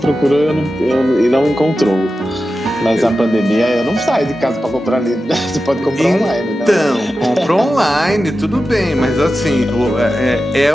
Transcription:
<<
  \new Staff \with { instrumentName = "Violin" } { \time 3/4 \key gis \minor \tempo 4 = 68 b'8 ais'8 b'8 gis'8 fis'8 gis'8 | ais'8 dis''4. cis''8 b'8 | ais'2~ ais'8 r8 | r8 b'4. cis''4 | }
  \new Staff \with { instrumentName = "Upright piano" } { \time 3/4 \key gis \minor << { fis''4 dis''2 | ais''4. fis''8 e''4 | fis''2~ fis''8 r8 | r2. | } \\ { b,,8 fis,8 dis'8 b'8 dis'8 fis,8 | ais,,8 ais,8 e'8 cis''8 e'8 ais,8 | fis,8 cis8 gis'8 cis''8 gis'8 cis8 | gis,4 <b dis' gis'>4 <b dis' gis'>4 | } >> }
  \new Staff \with { instrumentName = "Ambient pad" } { \time 3/4 \key gis \minor << { <b dis'>2. | <cis' ais''>2.~ | <cis' ais''>2. | <dis' b'>2. | } \\ { fis2. | e2. | gis2. | gis2. | } >> }
  \new Staff \with { instrumentName = "Cello" } { \clef bass \time 3/4 \key gis \minor r2. | r2. | r2. | dis8 dis8 dis8 dis8 dis8 dis8 | }
  \new Staff \with { instrumentName = "Double bass" } { \clef bass \time 3/4 \key gis \minor r2. | r2. | r2. | gis,,2. | }
>>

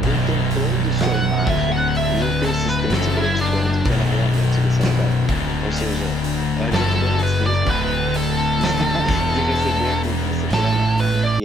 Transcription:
<<
  \new Staff \with { instrumentName = "Lead electric guitar" } { \time 4/4 \key b \minor \tempo 4 = 63 r4 fis''8 e''16 fis''16 e''16 b'16 a'16 b'16 a'16 e'16 d'8 | r2. a'8 b'16 d''16 | b'8 a'2 r8 a'8 b'16 d''16 | }
  \new Staff \with { instrumentName = "Distorted electric guitar" } { \clef bass \time 4/4 \key b \minor b,,4. d,4. fis,4 | b,,4. d,4. fis,4 | d,4. e,4. a,4 | }
  \new Staff \with { instrumentName = "Distorted electric guitar" } { \clef bass \time 4/4 \key b \minor b,,4. d,4. fis,4 | b,,4. d,4. fis,4 | d,4. e,4. a,4 | }
  \new Staff \with { instrumentName = "Distorted electric guitar" } { \clef bass \time 4/4 \key b \minor b,,4. d,4. fis,4 | b,,4. d,4. fis,4 | d,4. e,4. a,4 | }
  \new Staff \with { instrumentName = "Fingered electric bass" } { \clef bass \time 4/4 \key b \minor b,,,4. d,,4. fis,,4 | b,,,4. d,,4. fis,,4 | d,,4. e,,4. a,,4 | }
  \new DrumStaff \with { instrumentName = "Drums" } \drummode { \time 4/4 <hho bd>8 hho8 <hho sn>8 <hho bd>8 hho8 hho8 <hho sn>8 hho8 | <hho bd>8 hho8 <hho sn>8 <hho bd>8 hho8 hho8 <hho sn>8 hho8 | <hho bd>8 hho8 <hho sn>8 <hho bd>8 hho8 hho8 <hho sn>8 hho8 | }
>>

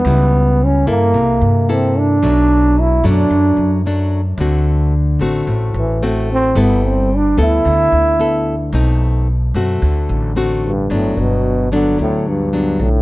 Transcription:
<<
  \new Staff \with { instrumentName = "Nylon-string guitar" } { \time 4/4 \key d \mixolydian \tempo 4 = 111 << { <g b e'>4. <ais e' a'>4. <ais e' a'>4 | <fis a d'>4. <fis a d'>4. <fis a d'>8 r8 | <a c' fis'>4 r8 <a c' fis'>4. <a c' fis'>4 | <b e' a'>4 r8 <b e' a'>4. <b e' a'>8 r8 |
<a c' dis'>4 r8 <a c' fis'>4. <a c' fis'>8 r8 | \key g \major <fis b d'>4. <fis b d'>4. <fis b d'>8 r8 | } \\ { cis2 c2 | b,2 fis,2 | d2 a,2 | g2 d2 |
b,2 d2 | g,2 d2 | } >> }
  \new Staff \with { instrumentName = "Trombone" } { \time 4/4 \key d \mixolydian b4 cis'8 ais4. c'8 d'8~ | d'4 e'8 d'4. r4 | r2 r8 e8 a8 c'8 | b8 c'8 d'8 e'2~ e'8 |
r2. r8 g,8 | \key g \major a,8 b,4 d8 a,8 g,4 a,8 | }
  \new Staff \with { instrumentName = "Upright bass" } { \clef bass \time 4/4 \key d \mixolydian cis,4. g,8 c,8 g,4. | b,,4. fis,8 fis,8 fis,4. | d,4. a,,8 a,,8 a,,4. | g,,4. d,8 d,8 d,4. |
b,,4. fis,8 d,8 a,,4. | \key g \major g,,8 g,,4. d,4. b,,8 | }
>>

